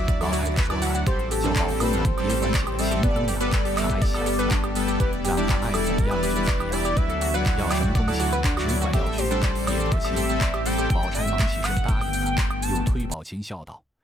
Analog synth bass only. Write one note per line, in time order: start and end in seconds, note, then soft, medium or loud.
0.00 1.04 D2 medium
1.07 3.01 A1 medium
3.03 4.98 G1 medium
5.00 6.94 E1 medium
6.97 8.91 D2 medium
8.93 10.88 A1 medium
10.90 12.85 G1 medium
12.87 13.14 E1 medium